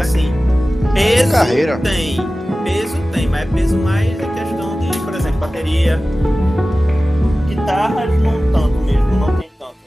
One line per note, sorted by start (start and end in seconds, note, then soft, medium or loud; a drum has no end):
0.00 0.23 B1 medium
0.00 0.79 D#3 medium
0.00 3.48 F#3 medium
0.00 0.43 A3 medium
0.00 0.78 A3 medium
0.00 0.44 B3 medium
0.00 3.47 B3 medium
0.00 0.14 D#4 medium
0.00 0.44 D#4 medium
0.00 0.44 F#4 medium
0.00 0.78 F#4 medium
0.00 0.32 A4 medium
0.00 0.45 A4 medium
0.00 0.45 B4 medium
0.00 1.36 B4 medium
0.00 0.57 D#5 medium
0.00 1.41 F#5 medium
0.14 2.84 D#4 medium
0.14 finger snap loud
0.14 shaker soft
0.32 0.57 B1 loud
0.32 0.66 A4 loud
0.32 shaker soft
0.46 0.64 A3 medium
0.46 0.65 B3 medium
0.46 0.65 D#4 medium
0.46 0.65 F#4 medium
0.46 0.66 C#5 medium
0.46 shaker medium
0.66 0.90 E1 medium
0.66 1.73 A4 medium
0.66 shaker soft
0.81 5.84 C#3 medium
0.81 2.17 C#4 medium
0.81 5.84 E4 medium
0.81 1.18 G#4 loud
0.81 kick loud
0.81 shaker soft
0.96 1.12 E2 medium
0.96 1.78 G#3 medium
0.96 1.78 C#4 medium
0.96 1.79 E4 medium
0.96 1.14 F#4 medium
0.96 low conga medium
1.01 1.80 F#4 medium
1.01 1.81 B4 medium
1.01 shaker soft
1.15 1.29 G#2 medium
1.15 2.21 E4 loud
1.15 2.34 F#4 medium
1.15 shaker medium
1.34 2.10 E2 medium
1.34 shaker soft
1.49 2.83 B4 loud
1.49 finger snap medium
1.49 shaker soft
1.67 2.00 G#4 medium
1.67 shaker soft
1.82 2.00 G#3 medium
1.82 2.00 C#4 medium
1.82 2.00 E4 medium
1.82 2.01 F#4 medium
1.82 2.01 B4 loud
1.82 kick medium
1.82 high conga medium
1.82 shaker medium
2.01 3.01 G#4 medium
2.01 shaker soft
2.17 3.51 C#4 medium
2.17 2.49 F#4 loud
2.17 shaker soft
2.34 2.50 F#4 medium
2.34 shaker soft
2.49 2.67 G#3 medium
2.49 2.67 C#4 medium
2.49 2.68 E4 medium
2.49 4.94 F#4 medium
2.49 2.68 F#4 medium
2.49 3.14 G#4 medium
2.49 2.68 B4 medium
2.49 shaker medium
2.68 2.93 E2 medium
2.68 shaker soft
2.84 4.89 B4 loud
2.84 finger snap loud
2.84 shaker soft
3.01 3.26 E2 loud
3.01 3.35 G#4 medium
3.01 shaker soft
3.16 3.64 A3 medium
3.16 3.65 C#4 medium
3.16 3.65 E4 medium
3.16 3.65 G#4 medium
3.16 3.66 C#5 loud
3.16 kick loud
3.16 shaker medium
3.35 3.60 E1 medium
3.35 3.68 G#4 medium
3.35 shaker soft
3.51 5.85 E3 medium
3.51 5.85 A3 medium
3.51 4.86 C#4 medium
3.51 4.22 E4 medium
3.51 kick loud
3.51 shaker soft
3.66 3.81 E2 medium
3.66 4.47 A3 medium
3.66 4.48 C#4 medium
3.66 4.49 E4 medium
3.66 3.84 G#4 medium
3.66 low conga medium
3.66 shaker soft
3.71 4.49 G#4 medium
3.71 4.50 C#5 loud
3.85 3.98 G#2 loud
3.85 4.43 G#4 medium
3.85 shaker medium
4.02 4.79 E2 medium
4.02 shaker soft
4.19 4.84 G#4 loud
4.19 5.53 C#5 loud
4.19 finger snap medium
4.19 shaker soft
4.37 4.70 A4 medium
4.37 shaker soft
4.51 5.15 A3 medium
4.51 5.15 C#4 medium
4.51 5.16 E4 medium
4.51 5.17 C#5 medium
4.51 5.16 G#5 medium
4.51 high conga medium
4.51 shaker medium
4.70 5.09 A4 medium
4.70 shaker soft
4.86 6.26 C#4 medium
4.86 5.23 F#4 loud
4.86 shaker soft
5.03 5.19 G#4 medium
5.03 shaker soft
5.18 5.46 A3 medium
5.18 5.46 C#4 medium
5.18 5.46 E4 medium
5.18 5.77 G#4 medium
5.18 5.47 G#4 medium
5.18 5.47 C#5 medium
5.18 kick medium
5.18 shaker medium
5.23 5.85 E4 medium
5.38 5.62 E2 medium
5.38 shaker soft
5.54 6.26 C#5 loud
5.54 finger snap medium
5.54 shaker soft
5.71 5.96 D2 medium
5.71 6.38 A4 medium
5.71 shaker soft
5.86 8.54 D3 medium
5.86 9.42 F#3 medium
5.86 6.34 A3 medium
5.86 8.54 A3 medium
5.86 6.34 B3 medium
5.86 9.42 B3 medium
5.86 6.34 D4 medium
5.86 9.42 F#4 loud
5.86 6.35 F#4 medium
5.86 6.35 B4 medium
5.86 shaker medium
6.05 6.29 D1 medium
6.05 7.05 B4 medium
6.05 shaker soft
6.20 7.55 D4 medium
6.20 kick loud
6.20 shaker soft
6.25 6.54 A4 loud
6.36 6.50 D2 medium
6.36 7.17 A3 medium
6.36 6.40 B3 medium
6.36 7.18 D4 medium
6.36 6.54 A4 loud
6.36 low conga medium
6.40 7.19 F#4 medium
6.40 7.20 B4 medium
6.40 shaker soft
6.54 6.68 F#2 medium
6.54 7.57 F#4 loud
6.54 7.74 A4 medium
6.54 shaker medium
6.72 7.49 D2 loud
6.72 shaker soft
6.88 8.23 D5 loud
6.88 finger snap loud
6.88 shaker soft
7.06 7.39 B4 medium
7.06 shaker soft
7.21 7.39 A3 medium
7.21 7.39 B3 medium
7.21 7.40 D4 medium
7.21 7.40 F#4 medium
7.21 7.40 B4 loud
7.21 kick medium
7.21 high conga medium
7.21 shaker medium
7.40 8.41 B4 medium
7.40 shaker soft
7.56 8.97 D4 medium
7.56 7.88 G#4 loud
7.56 shaker soft
7.74 7.90 A4 loud
7.74 shaker soft
7.90 8.07 A3 medium
7.90 8.07 B3 medium
7.90 8.07 D4 medium
7.90 8.08 F#4 medium
7.90 9.08 A4 medium
7.90 8.54 A4 loud
7.90 8.08 B4 medium
7.90 shaker medium
8.07 8.32 D2 medium
8.07 shaker soft
8.24 8.97 D5 loud
8.24 finger snap medium
8.24 shaker soft
8.41 8.66 B1 loud
8.41 8.75 B4 medium
8.41 shaker soft
8.56 9.42 D#3 medium
8.56 9.04 A3 medium
8.56 9.42 A3 medium
8.56 9.04 B3 medium
8.56 9.05 D#4 medium
8.56 9.05 F#4 medium
8.56 9.06 B4 medium
8.56 kick medium
8.56 shaker medium
8.75 8.99 F#1 medium
8.75 9.42 B4 medium
8.75 shaker soft
8.91 9.42 D#4 medium
8.91 9.27 G#4 loud
8.91 kick loud
8.91 shaker soft
9.07 9.20 B1 medium
9.07 9.42 A3 medium
9.07 9.11 B3 medium
9.07 9.42 D#4 medium
9.07 9.25 A4 loud
9.07 low conga medium
9.11 9.42 F#4 medium
9.11 9.42 B4 loud
9.11 shaker soft
9.25 9.38 D#2 medium
9.25 9.42 F#4 loud
9.25 9.42 A4 medium
9.25 shaker medium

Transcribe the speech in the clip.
assim, Mais peso carreira. tem, peso tem, mas é peso mais em questão de, por exemplo, bateria. Guitarras não tanto mesmo, não tem tanto.